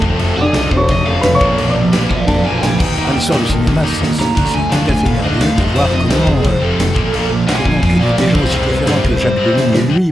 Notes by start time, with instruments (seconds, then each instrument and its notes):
0.01 picked electric bass F1, distorted electric guitar F2 C3 F3 A3 C4, kick
0.17 picked electric bass F1, distorted electric guitar F2 C3 F3, crash
0.35 picked electric bass F1, distorted electric guitar F2 C3, overdriven electric guitar G#4
0.52 picked electric bass C2, distorted electric guitar F2 C3 F3, overdriven electric guitar D#5, snare, crash
0.71 picked electric bass F1, distorted electric guitar F2 C3, overdriven electric guitar C5, kick
0.88 picked electric bass F1, distorted electric guitar F2 C3 F3 A3 C4, overdriven electric guitar D#5, kick, crash
1.05 distorted electric guitar F2 C3 F3 A3 C4, overdriven electric guitar F5
1.09 distorted electric guitar F2
1.23 picked electric bass F1, distorted electric guitar F2 C3, snare, crash
1.39 picked electric bass A#1, distorted electric guitar A#2 F3 A#3 D4, kick
1.57 picked electric bass A#1, distorted electric guitar A#2 F3 A#3, crash
1.75 picked electric bass A#1, distorted electric guitar A#2 F3
1.92 picked electric bass A#1, distorted electric guitar A#2 F3 A#3, snare, crash
2.10 picked electric bass A#1, distorted electric guitar A#2 F3, overdriven electric guitar D5 F5, kick
2.27 picked electric bass F2, distorted electric guitar A#2 F3 A#3 D4, overdriven electric guitar D5 F5, kick, crash
2.43 picked electric bass A#1, distorted electric guitar A#2 F3 A#3 D4, overdriven electric guitar F5 G#5
2.62 picked electric bass A#1, distorted electric guitar A#2 F3, overdriven electric guitar F5 G#5, snare, crash
2.79 picked electric bass D#2, distorted electric guitar D#3 G3 A#3 D#4, overdriven electric guitar G5, kick, crash
2.97 picked electric bass D#2, distorted electric guitar D#3 A#3 D#4, crash
3.14 picked electric bass D#2, distorted electric guitar D#3 A#3
3.31 picked electric bass A#2, distorted electric guitar D#3 A#3 D#4, snare, crash
3.49 picked electric bass D#2, distorted electric guitar D#3 A#3, kick
3.67 picked electric bass D#2, distorted electric guitar D#3 G3 A#3 D#4, kick, crash
3.84 distorted electric guitar D#3 G3 A#3 D#4
4.01 picked electric bass D#2, distorted electric guitar D#3 A#3, snare
4.19 picked electric bass D#2, distorted electric guitar D#3 A#3, overdriven electric guitar A#5, snare
4.35 picked electric bass D2, distorted electric guitar D3 F3 A3 D4, kick, crash
4.52 picked electric bass D2, distorted electric guitar D3 A3, overdriven electric guitar G#5
4.70 picked electric bass D2, distorted electric guitar D3 A3 D4, overdriven electric guitar F5, snare, crash
4.88 picked electric bass D2, distorted electric guitar D3 A3, overdriven electric guitar G#5, kick
5.05 picked electric bass A2, distorted electric guitar D3 A3, overdriven electric guitar F5, kick, crash
5.22 picked electric bass D2, distorted electric guitar D3 F3 A3 D4, overdriven electric guitar D#5
5.39 picked electric bass D2, distorted electric guitar D3 F3 A3 D4, overdriven electric guitar F5, snare, crash
5.56 picked electric bass F1, distorted electric guitar F2 C3 F3 A3 C4, overdriven electric guitar D#5, kick
5.73 picked electric bass F1, distorted electric guitar F2 C3 F3, overdriven electric guitar C5, crash
5.91 picked electric bass F1, distorted electric guitar F2 C3, overdriven electric guitar D#5
6.08 picked electric bass C2, distorted electric guitar F2 C3 F3, overdriven electric guitar C5, snare, crash
6.25 picked electric bass F1, distorted electric guitar F2 C3, kick
6.29 overdriven electric guitar G#4
6.42 picked electric bass F1, distorted electric guitar F2 C3 F3 A3, overdriven electric guitar C5, kick, crash
6.47 distorted electric guitar C4
6.60 distorted electric guitar F2 C3 F3 A3 C4, overdriven electric guitar A4
6.77 picked electric bass F1, distorted electric guitar F2 C3, snare, crash
6.94 picked electric bass A#1, distorted electric guitar A#2 F3 A#3, kick
6.99 distorted electric guitar D4
7.11 picked electric bass A#1, distorted electric guitar A#2 F3 A#3, crash
7.29 picked electric bass A#1, distorted electric guitar A#2 F3
7.47 picked electric bass A#1, distorted electric guitar A#2 F3 A#3, overdriven electric guitar F5 G#5, snare, crash
7.65 picked electric bass A#1, distorted electric guitar A#2 F3, overdriven electric guitar F5 G#5, kick
7.82 picked electric bass F2, distorted electric guitar A#2 F3 A#3 D4, overdriven electric guitar F5 G#5, kick, crash
7.99 picked electric bass A#1, distorted electric guitar A#2 F3 A#3 D4, overdriven electric guitar D5 F5
8.17 picked electric bass A#1, distorted electric guitar A#2 F3, overdriven electric guitar D5 F5, snare, crash
8.34 picked electric bass C2, distorted electric guitar C3 G3 C4 E4, overdriven electric guitar C5 F5, kick
8.51 picked electric bass C2, distorted electric guitar C3 G3 C4, overdriven electric guitar G#4 C5, crash
8.69 picked electric bass C2, distorted electric guitar C3 G3, overdriven electric guitar G#4 C5
8.86 picked electric bass G2, distorted electric guitar C3 G3 C4, overdriven electric guitar G#4 C5, snare, crash
9.03 picked electric bass C2, distorted electric guitar C3 G3, overdriven electric guitar C5, kick
9.21 distorted electric guitar C3 G3 C4 E4
9.37 distorted electric guitar C3 G3 C4 E4
9.55 distorted electric guitar C3 G3, snare
9.73 distorted electric guitar C3 G3, snare
9.90 distorted electric guitar C3 G3
9.94 distorted electric guitar C4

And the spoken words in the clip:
dans l'histoire du cinéma, c'est- tout à fait merveilleux de voir comment, euh, comment des gens aussi différents que Jacques Demy et lui,